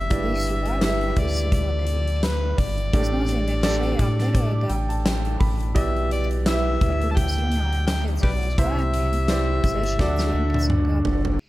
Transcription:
0.00 0.82 E5 medium
0.10 1.13 G1 loud
0.10 1.13 G2 medium
0.10 0.63 E4 medium
0.10 0.62 G4 medium
0.10 0.63 B4 medium
0.10 0.63 D5 medium
0.10 kick loud
0.10 closed hi-hat medium
0.47 closed hi-hat medium
0.66 closed hi-hat soft
0.81 1.82 E4 medium
0.81 1.82 G4 medium
0.81 1.82 B4 medium
0.81 1.82 E5 medium
0.81 1.20 E5 medium
0.81 snare medium
0.81 closed hi-hat medium
1.01 closed hi-hat soft
1.16 2.54 D2 medium
1.16 1.53 D5 medium
1.16 kick medium
1.16 closed hi-hat medium
1.37 closed hi-hat soft
1.52 2.19 D5 medium
1.52 kick medium
1.52 closed hi-hat medium
1.87 closed hi-hat medium
2.08 closed hi-hat soft
2.23 2.60 B4 medium
2.23 snare loud
2.23 closed hi-hat medium
2.58 2.91 G1 loud
2.58 4.70 D5 medium
2.58 kick medium
2.58 open hi-hat medium
2.78 closed hi-hat soft
2.93 3.95 A1 loud
2.93 3.96 A2 medium
2.93 3.45 D4 medium
2.93 3.46 G4 medium
2.93 3.46 A4 medium
2.93 3.46 D5 medium
2.93 kick loud
2.93 closed hi-hat medium
3.29 closed hi-hat medium
3.48 closed hi-hat soft
3.63 4.65 D4 medium
3.63 4.65 G4 medium
3.63 4.65 A4 medium
3.63 4.65 D5 medium
3.63 snare medium
3.63 closed hi-hat medium
3.83 closed hi-hat soft
3.99 4.66 A2 medium
3.99 kick medium
3.99 closed hi-hat medium
4.20 snare soft
4.20 closed hi-hat medium
4.35 kick medium
4.35 closed hi-hat medium
4.70 5.37 A1 loud
4.70 4.88 G5 medium
4.70 closed hi-hat medium
4.89 5.04 A5 medium
4.89 closed hi-hat soft
5.05 5.38 G5 medium
5.05 snare loud
5.05 closed hi-hat medium
5.25 closed hi-hat soft
5.40 5.73 A1 loud
5.40 5.73 B5 medium
5.40 kick medium
5.40 open hi-hat medium
5.60 closed hi-hat soft
5.75 6.78 B1 loud
5.75 6.77 B2 medium
5.75 6.27 E4 medium
5.75 6.27 G4 medium
5.75 6.27 B4 medium
5.75 6.27 D5 medium
5.75 6.09 E5 loud
5.75 kick loud
5.75 closed hi-hat medium
5.96 closed hi-hat soft
6.11 6.28 D5 medium
6.11 closed hi-hat medium
6.31 closed hi-hat medium
6.46 7.47 E4 medium
6.46 7.47 G4 medium
6.46 7.47 B4 medium
6.46 7.47 E5 medium
6.46 7.07 E5 loud
6.46 snare loud
6.46 closed hi-hat medium
6.81 8.19 D2 medium
6.81 kick medium
6.81 closed hi-hat medium
7.02 closed hi-hat soft
7.11 7.18 A5 medium
7.16 7.86 G5 loud
7.16 kick medium
7.16 closed hi-hat medium
7.36 closed hi-hat soft
7.52 closed hi-hat medium
7.73 closed hi-hat soft
7.87 8.03 G5 medium
7.87 snare loud
7.87 closed hi-hat medium
8.08 closed hi-hat soft
8.23 8.56 B1 loud
8.23 8.30 G4 medium
8.23 8.31 B4 medium
8.23 8.56 D5 medium
8.23 kick medium
8.23 open hi-hat medium
8.43 closed hi-hat soft
8.58 9.60 C2 loud
8.58 9.60 C3 medium
8.58 9.10 E4 medium
8.58 9.10 G4 medium
8.58 9.10 C5 medium
8.58 10.66 E5 loud
8.58 9.10 E5 medium
8.58 kick loud
8.58 closed hi-hat medium
8.79 closed hi-hat soft
8.94 closed hi-hat medium
9.13 closed hi-hat medium
9.28 10.00 E4 medium
9.28 10.00 G4 medium
9.28 10.00 C5 medium
9.28 9.99 D5 medium
9.28 snare medium
9.28 closed hi-hat medium
9.64 9.97 G1 medium
9.64 kick medium
9.64 closed hi-hat medium
9.83 closed hi-hat soft
9.99 10.32 D2 loud
9.99 11.02 D3 medium
9.99 11.14 D4 loud
9.99 11.13 F#4 medium
9.99 11.14 A4 medium
9.99 11.14 D5 loud
9.99 kick loud
9.99 snare medium
10.19 snare medium
10.34 11.01 D2 loud
10.54 high tom medium
10.70 mid tom medium
11.05 11.38 F#1 medium
11.05 floor tom medium
11.25 floor tom medium

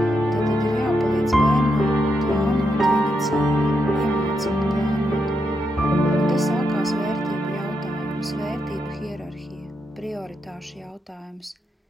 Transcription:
0.00 0.27 D2 soft
0.00 0.20 A2 soft
0.00 0.39 A3 soft
0.00 0.38 D4 soft
0.00 0.86 F4 soft
0.00 0.38 A4 soft
0.00 1.35 G5 medium
0.00 1.29 A5 medium
0.38 1.21 D2 soft
0.38 0.85 A3 soft
0.38 1.13 A3 soft
0.38 0.85 F4 soft
0.85 1.32 D4 soft
0.85 1.32 F4 soft
0.85 1.32 A4 soft
1.32 2.17 D2 soft
1.32 3.28 D2 medium
1.32 1.76 A#3 soft
1.32 1.76 G4 soft
1.32 2.75 C6 medium
1.80 2.29 D4 soft
1.80 2.58 G4 soft
1.80 2.29 A#4 soft
2.29 3.19 D2 soft
2.29 3.11 G3 soft
2.29 2.79 A#3 soft
2.29 2.79 G4 soft
2.79 3.32 D4 soft
2.79 3.65 G4 soft
2.79 3.32 A#4 soft
2.79 5.07 A#5 medium
3.32 4.33 D2 medium
3.32 4.23 D3 soft
3.32 3.84 A#3 soft
3.32 3.84 G4 soft
3.88 4.47 D4 soft
3.88 4.84 G4 soft
3.88 4.47 A#4 soft
4.46 5.62 D2 soft
4.46 5.51 G3 soft
4.46 5.11 A#3 soft
4.46 5.11 G4 soft
5.11 5.77 D4 soft
5.11 5.78 G4 soft
5.11 5.78 A#4 soft
5.77 8.84 D2 soft
5.77 8.85 D2 soft
5.77 8.86 D4 soft
5.77 8.86 F4 soft
5.77 8.85 D6 soft
5.84 8.91 D3 soft
5.92 8.99 F3 soft
5.98 9.06 D4 soft
6.05 9.12 A4 soft
6.12 9.20 D5 soft

